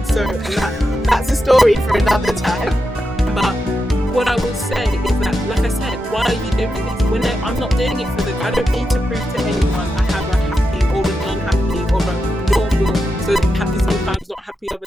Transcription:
Already playing: G3 C#4 F#4 B4
0.09 D2 A3 D4 G4 C5, kick, closed hi-hat
0.33 D2 A3, closed hi-hat
0.57 D2 G4, snare, closed hi-hat
0.80 C2 A3 D4 G4 C5, kick, closed hi-hat
0.93 A3 D4 G4 A4
1.05 D2 C4, kick, closed hi-hat
1.28 D2 A3, kick, closed hi-hat
1.52 D2 C4, snare
1.76 D2 G4, mid tom
1.89 floor tom
1.99 B1 F#3 B3 D#4 F#4 B4 D#5 F#5 D#6, kick, crash
2.24 D#4, closed hi-hat
2.37 B1
2.47 B1 B3, snare, closed hi-hat
2.71 B2 D#4, kick, closed hi-hat
2.95 B1 F#4, closed hi-hat
3.18 B1 F#3 B3 D#4 B4, kick, closed hi-hat
3.42 B1 D#4, snare, closed hi-hat
3.66 B1 F#3 B3 D#4 F#4, closed hi-hat
3.90 G1 G3 B3 D4 A4 D5 G5 B5, kick, closed hi-hat
4.14 D4, closed hi-hat
4.27 G1
4.38 G1 B3, snare, closed hi-hat
4.62 G2 D4, closed hi-hat
4.85 G1 A4, kick, closed hi-hat
5.09 G1 G3 B3 D4 A4, kick, closed hi-hat
5.33 G1 D4, snare, closed hi-hat
5.57 A1 G3 C4 E4 A4 E5 C6, kick, closed hi-hat
5.81 G3 G4, closed hi-hat
6.04 E4, closed hi-hat
6.18 A1
6.28 A1 C4, snare, closed hi-hat
6.52 A2 E4, kick, closed hi-hat
6.76 A1 G4, closed hi-hat
6.99 A1 G3 C4 E4 A4, kick, closed hi-hat
7.23 A1 E4 A4 D5, snare, closed hi-hat
7.47 A1 C4 B4 E5, closed hi-hat
7.71 B1 F#3 B3 D4 F#4 B4 D5 F#5 D6, kick, closed hi-hat
7.95 D4, closed hi-hat
8.08 B1
8.19 B1 B3, snare, closed hi-hat
8.42 B2 D4, closed hi-hat
8.66 B1 F#4, kick, closed hi-hat
8.90 B1 F#3 B3 D4 B4, kick, closed hi-hat
9.14 B1 D4, snare
9.37 B1 F#3 B3 D4 B4, snare
9.51 snare
9.61 D2 E3 A3 D4 A4 D5 E5 A5 E6, kick, crash
9.85 D2 A3, closed hi-hat
9.98 kick
10.09 D2 G4, snare, closed hi-hat, tambourine
10.22 A4
10.33 D2 A3, kick, closed hi-hat
10.57 D2 D4, kick, closed hi-hat
10.81 C2 E4 A4, kick, closed hi-hat
11.04 D2 D4 F#4 B4, snare, closed hi-hat, tambourine
11.28 G1 A3 E4 A4, closed hi-hat
11.52 A1 E3 A3 C4 G4 C5, kick, closed hi-hat
11.76 A1 A3, closed hi-hat
11.89 kick
12.00 A1 G4, snare, closed hi-hat, tambourine
12.23 A1 A3, closed hi-hat
12.47 A1 C4, kick, closed hi-hat
12.71 G1 E3 A3 C4 G4, kick, closed hi-hat
12.95 A1 C4 D4 G4, snare, closed hi-hat, tambourine
13.19 F#1 A3 E4 A4, closed hi-hat
13.42 E1 E3 G3 B3 F#4 B4 F#5, kick, closed hi-hat
13.66 E1 B3, closed hi-hat
13.80 kick
13.90 E1 F#4, snare, closed hi-hat, tambourine

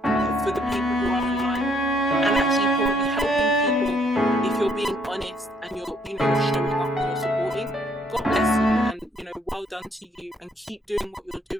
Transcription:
0.04 D2 A2 D3 A3 C#4 F#4
0.57 B3
1.60 C#4
2.10 D3 E4 C#5
3.16 D4
3.67 B3
4.16 A2 E3 A3 C#4 G#4
6.20 C#3 A3 G#4
6.71 A5
6.97 F#5
7.23 E5
7.74 D5
8.25 D2 A2 D3 A3 C#4 F4
8.32 F#4
8.76 B3

